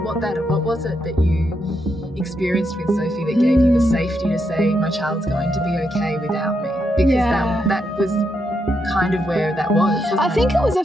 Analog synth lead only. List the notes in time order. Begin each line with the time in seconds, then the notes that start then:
Already playing: A#4
2.20 B4
3.22 C#5
4.25 D#5
5.27 F5
5.88 F5
5.95 D#5
6.63 C#5
7.31 D#5
8.34 F5
8.68 F#5
9.02 G#5
9.36 G#5
10.04 F5
10.38 D#5
10.72 C#5